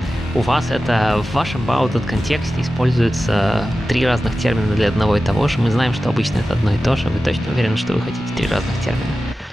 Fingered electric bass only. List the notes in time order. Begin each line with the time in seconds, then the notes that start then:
0.05 E1
1.10 G1
2.14 E1
3.19 A1
3.72 E1
4.24 E1
5.29 G1
6.33 E1
8.42 B0